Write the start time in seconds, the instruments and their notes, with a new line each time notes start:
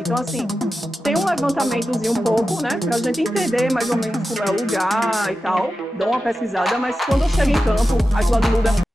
0.05 synth arpeggio sound F3, closed hi-hat
0.17 closed hi-hat
0.27 synth arpeggio sound E3, open hi-hat
0.39 closed hi-hat, mid tom
0.49 synth arpeggio sound G#3, closed hi-hat
0.61 synth arpeggio sound F3, closed hi-hat, mid tom
0.72 open hi-hat
0.83 synth arpeggio sound E3, closed hi-hat
0.94 closed hi-hat
1.05 synth arpeggio sound G#3, closed hi-hat
1.16 synth arpeggio sound F3, open hi-hat
1.21 closed hi-hat
1.27 closed hi-hat
1.38 synth arpeggio sound E3, closed hi-hat
1.49 closed hi-hat
1.60 synth arpeggio sound G#3, open hi-hat
1.71 synth arpeggio sound F3, closed hi-hat
1.82 closed hi-hat
1.93 synth arpeggio sound E3, closed hi-hat
2.04 open hi-hat
2.15 synth arpeggio sound G#3, closed hi-hat, mid tom
2.26 synth arpeggio sound F3, closed hi-hat
2.38 closed hi-hat, mid tom
2.48 synth arpeggio sound E3, open hi-hat
2.60 closed hi-hat
2.70 synth arpeggio sound G#3, closed hi-hat
2.82 synth arpeggio sound F3, closed hi-hat
2.92 open hi-hat
2.98 closed hi-hat
3.04 synth arpeggio sound E3, closed hi-hat
3.14 closed hi-hat
3.26 synth arpeggio sound G#3, closed hi-hat
3.36 synth arpeggio sound F3, open hi-hat
3.48 closed hi-hat
3.58 synth arpeggio sound E3, closed hi-hat
3.70 closed hi-hat
3.80 synth arpeggio sound G#3, open hi-hat
3.92 synth arpeggio sound F3, closed hi-hat, mid tom
4.03 closed hi-hat
4.14 synth arpeggio sound E3, closed hi-hat, mid tom
4.25 open hi-hat
4.36 synth arpeggio sound G#3, closed hi-hat
4.47 synth arpeggio sound F3, closed hi-hat
4.58 closed hi-hat
4.69 synth arpeggio sound E3, open hi-hat
4.74 closed hi-hat
4.80 closed hi-hat
4.91 synth arpeggio sound G#3, closed hi-hat
5.02 synth arpeggio sound F3, closed hi-hat
5.13 open hi-hat
5.24 synth arpeggio sound E3, closed hi-hat
5.46 synth arpeggio sound G#3
5.57 synth arpeggio sound F3
5.79 synth arpeggio sound E3
6.01 synth arpeggio sound G#3
6.12 synth arpeggio sound F3
6.35 synth arpeggio sound E3
6.57 synth arpeggio sound G#3
6.67 synth arpeggio sound F3, clap
6.89 synth arpeggio sound E3
7.01 clap
7.11 synth arpeggio sound F3, kick, closed hi-hat, crash
7.23 snare, closed hi-hat
7.33 sub bass F1, synth arpeggio sound E3, closed hi-hat, open hi-hat
7.45 sub bass F1, closed hi-hat, mid tom
7.55 synth arpeggio sound G#3, kick, snare, clap, closed hi-hat
7.67 synth arpeggio sound F3, closed hi-hat, mid tom
7.77 sub bass F1, snare, closed hi-hat, open hi-hat
7.89 sub bass F1, synth arpeggio sound E3, closed hi-hat
8.00 kick, closed hi-hat, open hi-hat
8.11 synth arpeggio sound G#3, closed hi-hat
8.21 sub bass F1, synth arpeggio sound F3, closed hi-hat, open hi-hat
8.27 closed hi-hat
8.33 sub bass F1, closed hi-hat, mid tom
8.44 synth arpeggio sound E3, kick, snare, clap, closed hi-hat
8.55 closed hi-hat
8.66 sub bass F1, synth arpeggio sound G#3, snare, closed hi-hat, open hi-hat
8.77 sub bass F1, synth arpeggio sound F3, closed hi-hat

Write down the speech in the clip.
Então, assim, tem um levantamentozinho um pouco, né? Pra gente entender mais ou menos como é o lugar e tal. Dou uma pesquisada, mas quando eu chego em campo, aquilo ali muda